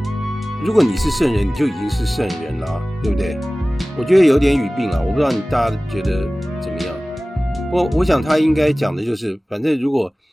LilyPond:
<<
  \new Staff \with { instrumentName = "Celesta" } { \time 4/4 \key des \mixolydian \tempo 4 = 80 r2. r8 des'''8~ | des'''8 bes''4 r8 ces'''4 r4 | r1 | }
  \new Staff \with { instrumentName = "Soft synth lead" } { \time 4/4 \key des \mixolydian des'''4 ces'''4 aes''8 ges''4 r8 | des''8. ees''16 ees''8. f''4 ees''4 des''16~ | des''8 ees''4 f''4. r4 | }
  \new Staff \with { instrumentName = "Analog synth pad" } { \time 4/4 \key des \mixolydian << { ces''1 | f'1~ | f'1 | } \\ { <aes ges'>1 | <des ces'>1 | <ges bes>2 <des ces'>2 | } >> }
  \new Staff \with { instrumentName = "Tine electric piano" } { \time 4/4 \key des \mixolydian <aes, aes ces' ges'>2.~ <aes, aes ces' ges'>8 r8 | <des aes ces' f'>1 | <ges bes f'>2 <des aes ces' f'>2 | }
  \new Staff \with { instrumentName = "Fingered electric bass" } { \clef bass \time 4/4 \key des \mixolydian aes,,4. r16 ces,16 r8 bes,,8 r16 ces,16 aes,,8 | des,4. r16 ces,16 r8 des,8 r16 aes,,16 aes,,8 | des,4. r16 ces,16 des,8 ees,8 r16 des,16 des8 | }
  \new DrumStaff \with { instrumentName = "Drums" } \drummode { \time 4/4 hh8 hh8 <hh sn>8 hh16 bd16 hh8 <hh bd>8 <hh sn>8 hh8 | <hh bd>8 hh16 bd16 <hh sn>8 hh16 bd16 hh8 <hh bd>8 <hh sn>8 hh8 | <hh bd>8 hh8 <hh sn>8 hh16 bd16 hh8 <hh bd>16 ss16 <hh sn>8 hh8 | }
>>